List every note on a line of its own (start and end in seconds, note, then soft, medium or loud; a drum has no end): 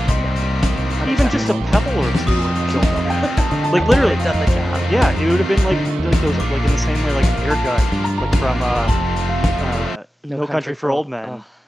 0.00 0.16 D6 loud
0.07 0.73 C2 loud
0.07 0.62 C3 medium
0.07 1.47 C3 medium
0.07 0.34 D#3 loud
0.07 0.34 G3 loud
0.07 0.36 C4 loud
0.07 0.35 G4 loud
0.07 1.14 D#5 medium
0.07 1.97 C6 medium
0.07 kick loud
0.07 closed hi-hat loud
0.35 0.62 D#3 medium
0.35 0.63 G3 medium
0.35 0.91 A#3 medium
0.35 0.64 C4 medium
0.35 0.64 G4 medium
0.35 closed hi-hat medium
0.63 1.05 C3 loud
0.63 0.89 D#3 loud
0.63 2.01 D#3 medium
0.63 0.77 G3 loud
0.63 0.77 C4 loud
0.63 0.75 G4 loud
0.63 kick loud
0.63 snare loud
0.63 closed hi-hat loud
0.76 1.03 C2 medium
0.76 0.89 G3 medium
0.76 0.91 C4 medium
0.76 0.90 G4 medium
0.76 closed hi-hat soft
0.90 1.32 D#3 medium
0.90 1.04 G3 medium
0.90 1.72 A#3 medium
0.90 1.04 C4 medium
0.90 1.02 G4 medium
0.90 closed hi-hat medium
1.04 1.31 G3 medium
1.04 1.32 C4 medium
1.04 1.30 G4 medium
1.18 2.00 G4 medium
1.18 kick loud
1.18 closed hi-hat loud
1.31 1.58 A2 medium
1.31 1.44 G3 medium
1.31 1.45 C4 medium
1.31 1.44 G4 medium
1.45 3.38 C4 medium
1.45 muted distorted electric guitar stroke soft
1.45 closed hi-hat medium
1.60 1.88 A#1 medium
1.73 2.14 C3 medium
1.73 1.99 D#3 medium
1.73 1.87 G3 loud
1.73 2.28 A#3 medium
1.73 1.87 C4 medium
1.73 1.85 G4 loud
1.73 kick loud
1.73 snare loud
1.73 closed hi-hat loud
1.86 2.13 C2 medium
1.86 1.99 G3 medium
1.86 2.01 C4 medium
1.86 2.00 G4 medium
1.86 closed hi-hat medium
2.00 2.26 D#3 medium
2.00 2.14 G3 medium
2.00 2.14 C4 medium
2.00 2.29 G4 medium
2.00 2.12 G4 medium
2.00 snare medium
2.14 2.29 E2 medium
2.14 2.27 G3 medium
2.14 2.28 C4 medium
2.14 2.26 G4 medium
2.14 snare medium
2.27 2.82 F2 medium
2.27 3.65 F2 medium
2.27 2.93 F2 loud
2.27 2.82 C3 medium
2.27 2.55 F3 medium
2.27 2.56 A3 medium
2.27 2.56 C4 loud
2.27 6.36 F4 medium
2.27 2.57 F4 loud
2.27 6.36 C5 medium
2.27 6.36 D#5 medium
2.27 6.36 A5 medium
2.27 6.52 D#6 loud
2.27 kick loud
2.27 crash loud
2.42 closed hi-hat medium
2.55 3.10 D#3 medium
2.55 2.83 F3 medium
2.55 2.83 A3 medium
2.55 2.83 C4 medium
2.55 2.84 F4 medium
2.55 closed hi-hat medium
2.69 closed hi-hat soft
2.82 3.24 F2 medium
2.82 3.24 C3 loud
2.82 4.20 C3 medium
2.82 2.98 F3 medium
2.82 2.96 A3 loud
2.82 2.96 C4 loud
2.82 2.96 F4 medium
2.82 3.04 D#5 medium
2.82 kick loud
2.82 snare loud
2.82 closed hi-hat medium
2.96 3.22 F2 medium
2.96 3.09 F3 medium
2.96 3.10 A3 medium
2.96 3.10 C4 medium
2.96 3.11 F4 medium
2.96 closed hi-hat soft
3.05 3.11 F5 medium
3.10 3.92 D#3 medium
3.10 3.25 F3 medium
3.10 3.24 A3 medium
3.10 3.24 C4 medium
3.10 3.24 F4 medium
3.10 3.39 G5 loud
3.10 closed hi-hat medium
3.24 3.51 F3 medium
3.24 3.51 A3 medium
3.24 3.50 C4 medium
3.24 3.50 F4 medium
3.24 closed hi-hat medium
3.37 4.20 D#4 medium
3.37 3.62 A5 medium
3.37 kick loud
3.37 closed hi-hat loud
3.50 3.77 D3 medium
3.50 3.64 F3 medium
3.50 3.64 A3 medium
3.50 3.64 C4 medium
3.50 3.65 F4 medium
3.50 closed hi-hat soft
3.64 5.03 A3 medium
3.64 3.93 A5 loud
3.64 muted distorted electric guitar stroke soft
3.64 closed hi-hat medium
3.80 4.06 D#2 medium
3.92 4.34 F2 loud
3.92 4.34 C3 medium
3.92 4.74 D#3 medium
3.92 4.07 F3 loud
3.92 4.06 A3 medium
3.92 4.05 C4 loud
3.92 4.05 F4 loud
3.92 4.21 G5 loud
3.92 kick loud
3.92 snare loud
3.92 closed hi-hat loud
4.05 4.32 F2 medium
4.05 4.19 F3 medium
4.05 4.18 A3 medium
4.05 4.18 C4 medium
4.05 4.20 F4 medium
4.19 4.34 F3 medium
4.19 4.33 A3 medium
4.19 4.32 C4 medium
4.19 5.57 D#4 medium
4.19 4.32 F4 medium
4.19 4.48 F5 medium
4.19 closed hi-hat medium
4.33 4.47 F2 medium
4.33 4.47 F3 medium
4.33 4.47 A3 medium
4.33 4.47 C4 medium
4.33 4.48 F4 medium
4.33 closed hi-hat soft
4.47 5.02 F2 medium
4.47 5.12 F2 loud
4.47 5.85 F2 medium
4.47 5.02 C3 medium
4.47 4.75 F3 medium
4.47 4.74 A3 medium
4.47 4.74 C4 medium
4.47 4.76 F4 medium
4.47 5.53 C5 medium
4.47 kick loud
4.47 closed hi-hat loud
4.75 5.29 D#3 medium
4.75 5.04 F3 medium
4.75 5.03 A3 medium
4.75 5.04 C4 loud
4.75 5.05 F4 loud
4.75 closed hi-hat medium
5.02 5.44 F2 medium
5.02 6.41 C3 medium
5.02 5.44 C3 loud
5.02 5.18 F3 loud
5.02 5.16 A3 loud
5.02 5.16 C4 loud
5.02 5.16 F4 loud
5.02 kick loud
5.02 snare loud
5.02 closed hi-hat loud
5.16 5.42 F2 medium
5.16 5.29 F3 medium
5.16 5.30 A3 medium
5.16 5.30 C4 medium
5.16 5.31 F4 medium
5.16 closed hi-hat medium
5.30 6.12 D#3 medium
5.30 5.44 F3 medium
5.30 5.43 A3 medium
5.30 5.43 C4 medium
5.30 5.43 F4 medium
5.30 closed hi-hat medium
5.44 5.73 F3 medium
5.44 5.71 A3 medium
5.44 5.71 C4 medium
5.44 5.71 F4 medium
5.57 6.40 D#4 medium
5.57 kick loud
5.57 closed hi-hat loud
5.71 5.97 D3 medium
5.71 5.85 F3 medium
5.71 5.84 A3 medium
5.71 5.84 C4 medium
5.71 5.85 F4 medium
5.85 6.41 A3 medium
5.85 muted distorted electric guitar stroke soft
5.85 closed hi-hat medium
5.99 6.27 D#2 medium
6.12 6.38 F2 loud
6.12 6.39 C3 loud
6.12 6.41 D#3 medium
6.12 6.27 F3 medium
6.12 6.26 A3 loud
6.12 6.25 C4 loud
6.12 6.25 F4 medium
6.12 kick loud
6.12 snare loud
6.12 closed hi-hat loud
6.26 6.40 F2 medium
6.26 6.40 F3 medium
6.26 6.39 A3 medium
6.26 6.39 C4 medium
6.26 6.41 F4 medium
6.26 closed hi-hat medium
6.39 7.33 A#1 loud
6.39 6.66 A#2 medium
6.39 6.67 A#2 medium
6.39 6.66 D3 loud
6.39 6.54 A#3 loud
6.39 6.53 D4 loud
6.39 9.96 F4 medium
6.39 6.53 F4 loud
6.39 8.86 A#4 medium
6.39 8.86 D5 medium
6.39 8.86 F5 medium
6.39 8.96 D6 loud
6.39 closed hi-hat medium
6.53 6.67 A#3 medium
6.53 6.67 D4 medium
6.53 6.68 F4 medium
6.67 7.21 A#2 loud
6.67 8.06 A#2 medium
6.67 6.95 D3 medium
6.67 6.95 A#3 loud
6.67 6.96 D4 loud
6.67 6.97 F4 loud
6.67 kick loud
6.67 closed hi-hat loud
6.81 closed hi-hat soft
6.95 7.22 D3 medium
6.95 7.51 A#3 medium
6.95 7.22 A#3 medium
6.95 7.23 D4 loud
6.95 7.24 F4 loud
6.95 closed hi-hat medium
7.09 closed hi-hat soft
7.22 7.64 A#2 loud
7.22 7.48 D3 medium
7.22 9.44 F3 medium
7.22 7.37 A#3 loud
7.22 7.36 D4 loud
7.22 7.36 F4 loud
7.22 7.48 F5 medium
7.22 kick loud
7.22 snare loud
7.22 closed hi-hat loud
7.36 7.63 A#1 medium
7.36 7.49 A#3 medium
7.36 7.50 D4 medium
7.36 7.51 F4 medium
7.36 closed hi-hat soft
7.50 7.92 D3 medium
7.50 7.65 A#3 medium
7.50 8.34 A#3 medium
7.50 7.63 D4 medium
7.50 7.64 F4 medium
7.50 8.07 A5 loud
7.50 closed hi-hat medium
7.64 7.92 A#3 medium
7.64 7.91 D4 medium
7.64 7.91 F4 medium
7.64 closed hi-hat soft
7.78 8.62 F4 medium
7.78 kick loud
7.78 closed hi-hat medium
7.91 8.18 G2 medium
7.91 8.04 A#3 medium
7.91 8.04 D4 medium
7.91 8.05 F4 medium
7.91 closed hi-hat soft
8.04 8.89 D4 medium
8.04 8.09 A#5 loud
8.04 muted distorted electric guitar stroke soft
8.04 closed hi-hat medium
8.18 8.48 G1 medium
8.18 8.84 A#5 loud
8.33 8.75 A#2 medium
8.33 8.58 D3 medium
8.33 8.47 A#3 loud
8.33 8.90 A#3 medium
8.33 8.46 D4 loud
8.33 8.46 F4 loud
8.33 kick loud
8.33 snare loud
8.33 closed hi-hat loud
8.46 8.73 A#1 medium
8.46 8.59 A#3 medium
8.46 8.60 D4 medium
8.46 8.61 F4 medium
8.59 8.86 D3 medium
8.59 8.74 A#3 medium
8.59 8.73 D4 medium
8.59 8.73 F4 medium
8.59 9.96 F4 medium
8.59 closed hi-hat medium
8.73 8.89 G1 medium
8.73 8.87 A#3 medium
8.73 8.87 D4 medium
8.73 8.89 F4 medium
8.73 closed hi-hat soft
8.87 9.54 F1 loud
8.87 9.42 F2 loud
8.87 9.96 F2 medium
8.87 9.43 C3 loud
8.87 9.14 F3 loud
8.87 9.14 A3 loud
8.87 9.15 C4 loud
8.87 9.15 F4 medium
8.87 9.96 A4 medium
8.87 9.96 C5 medium
8.87 9.27 A5 loud
8.87 9.96 A5 medium
8.87 9.96 C6 medium
8.87 kick loud
8.87 closed hi-hat medium
9.15 9.43 F3 medium
9.15 9.43 A3 medium
9.15 9.72 A3 medium
9.15 9.43 C4 medium
9.15 9.44 F4 loud
9.15 closed hi-hat medium
9.29 9.42 F5 medium
9.43 9.85 F2 medium
9.43 9.86 C3 medium
9.43 9.58 F3 loud
9.43 9.96 F3 medium
9.43 9.57 A3 medium
9.43 9.56 C4 loud
9.43 9.56 F4 medium
9.43 9.96 F5 medium
9.43 kick loud
9.43 snare loud
9.43 closed hi-hat medium
9.57 9.84 F1 medium
9.57 9.69 F3 medium
9.57 9.70 A3 medium
9.57 9.71 C4 medium
9.57 9.71 F4 medium
9.57 closed hi-hat medium
9.71 9.85 F3 medium
9.71 9.85 A3 medium
9.71 9.96 A3 medium
9.71 9.84 C4 medium
9.71 9.83 F4 loud
9.71 closed hi-hat medium
9.84 9.96 F3 medium
9.84 9.96 A3 medium
9.84 9.96 C4 medium
9.84 9.96 F4 medium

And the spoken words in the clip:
no. Even just a pebble or two would have killed them. like Pebble would literally, have done the job. yeah, it would have been like like those like in the same way like an air gun like from uh uh No, Country, for Old Men,